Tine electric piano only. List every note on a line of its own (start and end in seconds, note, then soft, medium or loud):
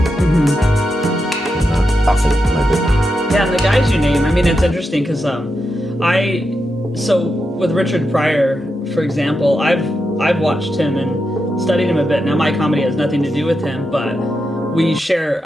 0.00 0.14 G#3 medium
0.00 0.15 C4 medium
0.00 0.15 C#4 medium
0.00 0.16 F4 medium
0.00 0.17 A#4 medium
0.17 0.57 G#3 medium
0.17 0.57 B3 medium
0.17 0.58 D#4 medium
0.17 0.58 F#4 medium
0.17 0.58 A#4 medium
0.58 2.40 G#3 medium
0.58 2.41 B3 medium
0.58 2.41 D#4 medium
0.58 2.42 F#4 medium
0.63 2.43 A#4 medium
2.44 2.84 G#3 medium
2.44 2.84 B3 medium
2.44 2.84 D#4 medium
2.44 2.85 F#4 medium
2.44 2.85 A#4 medium
2.85 4.67 G#3 medium
2.85 4.67 B3 medium
2.85 4.68 D#4 medium
2.85 4.69 F#4 medium
2.90 4.69 A#4 medium
4.70 5.10 G#3 medium
4.70 5.10 C4 medium
4.70 5.11 C#4 medium
4.70 5.11 F4 medium
5.11 6.93 G#3 medium
5.11 6.94 C4 medium
5.11 6.94 C#4 medium
5.11 6.95 F4 medium
5.16 6.95 A#4 medium
6.96 7.36 G#3 medium
6.96 7.36 C4 medium
6.96 7.37 C#4 medium
6.96 7.37 F4 medium
6.96 7.37 A#4 medium
7.37 9.19 G#3 medium
7.37 9.20 C4 medium
7.37 9.21 C#4 medium
7.37 9.21 F4 medium
7.42 9.22 A#4 medium
9.23 9.63 G#3 medium
9.23 9.63 B3 medium
9.23 9.63 D#4 medium
9.23 9.64 F#4 medium
9.23 9.64 A#4 medium
9.64 11.46 G#3 medium
9.64 11.47 B3 medium
9.64 11.47 D#4 medium
9.64 11.48 F#4 medium
9.69 11.48 A#4 medium
11.49 11.89 G#3 medium
11.49 11.89 B3 medium
11.49 11.90 D#4 medium
11.49 11.90 F#4 medium
11.49 11.90 A#4 medium
11.90 13.72 G#3 medium
11.90 13.73 B3 medium
11.90 13.74 D#4 medium
11.94 13.74 F#4 medium
11.94 13.75 A#4 medium
13.76 14.16 G#3 medium
13.76 14.16 C4 medium
13.76 14.17 C#4 medium
13.76 14.17 F4 medium
13.76 14.17 A#4 medium
14.17 14.99 G#3 medium
14.17 14.99 C4 medium
14.17 14.99 C#4 medium
14.17 14.99 F4 medium
14.22 14.99 A#4 medium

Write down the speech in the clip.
Mm-hmm. You know, I think maybe. Yeah, and the guys you name, I mean, it's interesting because um, I so with Richard Pryor, for example, I've I've watched him and studied him a bit. Now my comedy has nothing to do with him, but we share.